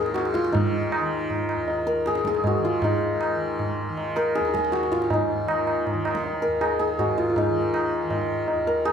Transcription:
Already playing: D#2 G#2 D#3 D#4 F4 G#4 A#4
0.06 tabla te
0.14 F#4, tabla te
0.25 tabla te
0.34 F4, tabla ke
0.44 tabla te
0.49 D#3 D#4
0.55 tabla tin, tabla ge
0.92 tabla na
1.01 D#3
1.30 tabla tin, tabla ge
1.49 tabla na
1.55 D#2
1.68 tabla tin
1.87 A#4
2.06 G#2 G#4, tabla te
2.15 tabla te
2.25 G#4, tabla ke
2.35 tabla te
2.44 F#4, tabla tin, tabla ge
2.58 D#3
2.65 F4
2.82 G#2 D#4, tabla tin, tabla ge
3.21 tabla na
3.35 D#3
3.59 tabla tin, tabla ge
3.89 D#3
3.97 tabla tin
4.16 A#4, tabla na
4.35 G#4, tabla te
4.40 D#2
4.45 tabla te
4.54 G#4, tabla ke
4.65 tabla te
4.72 F#4, tabla te
4.83 tabla te
4.92 G#2 F4, tabla ke
5.02 tabla te
5.10 D#4, tabla tin, tabla ge
5.45 D#3, tabla na
5.67 tabla na
5.87 tabla tin, tabla ge
5.93 D#3
6.05 tabla na
6.15 tabla ke
6.24 tabla tin
6.42 A#4
6.46 D#2
6.61 G#4, tabla na
6.79 G#4
6.98 G#2 F#4, tabla tin, tabla ge
7.18 F4
7.29 F4
7.36 D#4, tabla tin, tabla ge
7.49 D#3
7.74 tabla na
8.02 D#3
8.11 tabla tin, tabla ge
8.48 tabla tin
8.53 D#2
8.67 A#4
8.85 G#4, tabla na

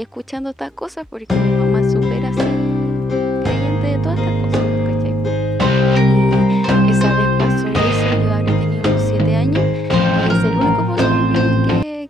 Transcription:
1.29 C2 C3 G3 C4 E4 G4 C5, cajon bass
1.66 cajon slap
2.01 C4 E4 G4 C5, cajon slap
2.37 C3 G3 C4 E4 G4 C5, cajon slap
2.74 cajon slap
3.09 C4 E4 G4 C5, cajon slap
3.45 G#1 G#3 A#3 D#4 G#4 C5, cajon bass
3.81 cajon slap
4.16 A#3 D#4 G#4 C5, cajon slap
4.52 G#3 A#3 D#4 G#4 C5, cajon slap
4.88 cajon slap
5.24 D#4 G#4 C5, cajon slap
5.60 C2 C3 G3 C4 E4 G4 C5, cajon bass
5.95 C3 G3 A#4
6.31 C3 G3 C4 E4 G4 C5, cajon slap
6.64 C2 C5
6.68 C3 G3 C4 E4 G4, cajon slap
7.01 C3 G3 C5, cajon slap
7.39 C3 G3 E4 G4 C5, cajon slap
7.44 C4
7.75 G#1 G#2 D#3 G#3 A#3 D#4 D#5, cajon bass
7.79 G#4 C5
8.11 G#2 D#3, cajon slap
8.47 G#2 D#3 A#3 D#4 G#4 C5, cajon slap
8.83 G#1 G#2 D#3 G#3 A#3 D#4 G#4 C5, cajon slap
9.19 G#2 D#3, cajon slap
9.55 G#2 D#3 D#4 G#4 C5, cajon slap
9.90 A1 A2 F3 C4 F4 C5, cajon bass
10.26 A2 F3 A#4, cajon slap
10.61 A2 F3 C4 F4, cajon slap
10.97 A1 A2 F3 A3 C4 F4 A4 C5, cajon slap
11.33 A2 F3 C5, cajon slap
11.69 A2 F3 A3 C4 F4 A4, cajon slap

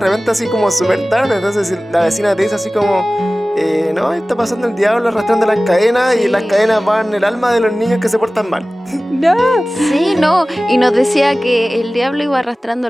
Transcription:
Already playing: A2 A3 C#4 E4
0.06 A4
0.45 B4
0.84 A2 C#5
1.24 A4
1.62 E4
1.99 A3 C#5
2.41 C#5
2.81 G#4
3.18 F#3 F#4
3.60 F#4
4.00 F#4
4.39 C#4 F#4
5.17 G#4
5.55 F#3 A#4
5.94 F#4
6.33 D#4
6.52 F#4
6.70 C#4
7.50 A#4
7.85 F#3 F#4
8.24 F#4
8.62 F#4
8.99 C#4
9.39 A#4
9.76 B4
10.15 F#3 C#5
10.56 G#4
10.90 D#4
11.11 F#4
11.30 C#4 A#4
12.12 F#4

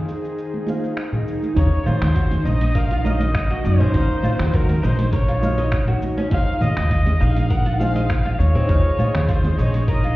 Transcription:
Already playing: D#3 D#4 F4 G#4 C5 F5
0.09 shaker
0.24 shaker
0.38 shaker
0.54 muted conga
0.65 D#4 F4 G#4 C5 F5, muted conga, high conga, shaker
0.84 shaker
0.97 finger snap, shaker
1.13 muted conga, low conga, shaker
1.28 shaker
1.42 muted conga, shaker
1.54 D#2 F#3 C#4 D#4 A#4 C#5, kick, closed hi-hat, shaker
1.59 F5
1.86 F4 C5, high conga, low conga, shaker
2.02 D#2, finger snap, closed hi-hat, low conga, shaker
2.07 F#3
2.16 F#4, kick, closed hi-hat, shaker
2.31 closed hi-hat, muted conga, low conga, shaker
2.43 A#1 C#4 D#4 D#5, shaker
2.61 closed hi-hat, muted conga, shaker
2.75 A#4 F5, kick, closed hi-hat, shaker
2.91 F4, closed hi-hat
3.02 F#3 D#4 A#4 C#5 D#5, muted conga, shaker
3.06 F5
3.20 D#5, closed hi-hat, muted conga, shaker
3.35 finger snap, kick, closed hi-hat, shaker
3.44 D#5
3.50 F#4
3.64 F#2 C5, muted conga, shaker
3.80 C#4, low conga, shaker
3.92 D#2 F#3 C#4 D#4 A#4, kick, closed hi-hat, shaker
3.96 F5
4.23 F4, high conga, low conga, shaker
4.39 D#2, finger snap, closed hi-hat, low conga, shaker
4.53 F#4 A#4, kick, closed hi-hat, shaker
4.69 closed hi-hat, muted conga, low conga, shaker
4.83 A#1 D#4 C5, shaker
4.99 closed hi-hat, muted conga, shaker
5.13 A#4 C#5, kick, closed hi-hat, shaker
5.28 F4, closed hi-hat
5.40 F#3 D#4 A#4 C#5, muted conga, high conga, shaker
5.44 F5
5.58 D#5, closed hi-hat, shaker
5.72 finger snap, kick, closed hi-hat, shaker
5.88 F#4, low conga
6.02 high conga, shaker
6.17 C#4, muted conga, shaker
6.29 D#2 D#4 F4 G#4 C5 F5, kick, closed hi-hat, shaker
6.34 F5
6.61 F4 D#5, high conga, low conga, shaker
6.77 D#2, finger snap, closed hi-hat, low conga, shaker
6.82 G#4
6.91 F4, kick, closed hi-hat, shaker
7.06 closed hi-hat, muted conga, low conga, shaker
7.20 A#1 D#4 F5, shaker
7.36 closed hi-hat, muted conga, shaker
7.50 A#4 F#5, kick, closed hi-hat, shaker
7.66 F4, closed hi-hat
7.78 D#4 F4 G#4 C5 F5, muted conga, shaker
7.82 F5
7.95 D#5, closed hi-hat, muted conga, shaker
8.10 finger snap, kick, closed hi-hat, shaker
8.26 F4
8.39 D#2 C#5, muted conga, shaker
8.55 C4, low conga, shaker
8.67 D#2 D#4 F4 G#4 D#5, kick, closed hi-hat, shaker
8.71 F5
8.99 F4, high conga, low conga, shaker
9.15 D#2, finger snap, closed hi-hat, low conga, shaker
9.28 F4 C5, kick, closed hi-hat, shaker
9.44 closed hi-hat, muted conga, low conga, shaker
9.58 A#1 D#4 C#5, shaker
9.74 closed hi-hat, muted conga, shaker
9.88 A#4 D#5, kick, closed hi-hat, shaker
10.04 F4, closed hi-hat

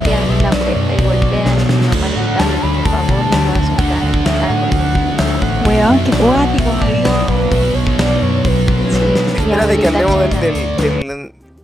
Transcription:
0.05 B1 B2 F#3 B3 D5, kick, open hi-hat
0.29 B1 E5
0.40 kick
0.52 B1 D5, snare, open hi-hat
0.76 F#2
0.99 B1 D5, kick, open hi-hat
1.22 kick
1.46 B1, snare
1.58 snare
1.69 B2, snare
1.81 snare
1.92 D2 D3 A3 D4, kick, crash
2.15 A2 F#5
2.39 D2 A5, snare, open hi-hat
2.62 D2 B5
2.85 D2 A5, kick, open hi-hat
3.09 B2, kick
3.32 D2, snare, open hi-hat
3.55 D2, kick
3.78 D2 D3 A3 D4 F#5, kick, open hi-hat
4.03 D2
4.14 kick
4.25 D2 E5, snare, open hi-hat
4.48 A2 F#5
4.70 D2 F#5, kick, open hi-hat
4.95 kick
5.18 D2 E5, snare, open hi-hat
5.41 A1 F#5, kick
5.64 B1 B2 F#3 B3, kick, open hi-hat
5.89 F#2 E5
6.11 B1 D5, snare, open hi-hat
6.35 B1 F#5
6.58 B1 E5, kick, open hi-hat
6.81 A2 D5, kick
7.05 B1, snare, open hi-hat
7.28 B1 B4, kick
7.51 B1 B2 F#3 B3 B4, kick, open hi-hat
7.74 B1 C#5
7.87 kick
7.98 B1 D5, snare, open hi-hat
8.22 F#2 C#5
8.45 B1 B4, kick, open hi-hat
8.68 kick
8.92 B1 B4, snare
9.15 B2, snare
9.27 snare
9.37 D2 D3 A3 D4 A4, kick, closed hi-hat
9.61 D2, closed hi-hat
9.84 D2 E5, snare, closed hi-hat
10.08 D2, kick, closed hi-hat
10.31 A2 D5, kick, closed hi-hat
10.55 D2, closed hi-hat
10.77 D2 B4, snare, closed hi-hat

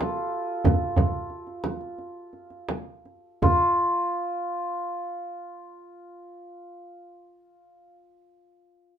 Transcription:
Already playing: F4 A4
0.01 tombak tek, frame drum
0.64 tombak dum, frame drum
0.96 tombak dum, frame drum
1.13 tombak ka
1.30 tombak ka
1.47 tombak ka
1.64 frame drum
1.81 tombak ka
1.98 tombak ka
2.33 tombak ka
2.50 tombak ka
2.69 tombak tek, frame drum
3.05 tombak ka
3.42 F4, tombak dum, frame drum

